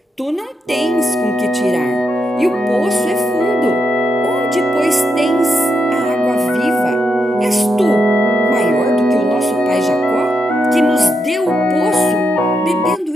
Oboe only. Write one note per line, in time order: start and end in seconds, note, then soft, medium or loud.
0.69 1.59 D#5 soft
1.63 2.07 D#5 soft
2.08 2.55 C#5 soft
2.53 3.41 D#5 soft
3.39 5.13 E5 soft
5.13 6.05 E5 soft
6.03 6.50 D#5 soft
6.48 7.52 F#5 soft
7.79 8.72 E5 soft
8.71 9.57 D#5 soft
9.57 10.04 D#5 soft
10.02 10.51 E5 soft
10.50 11.13 F#5 soft
11.48 12.39 D#5 soft
12.38 12.97 C#5 soft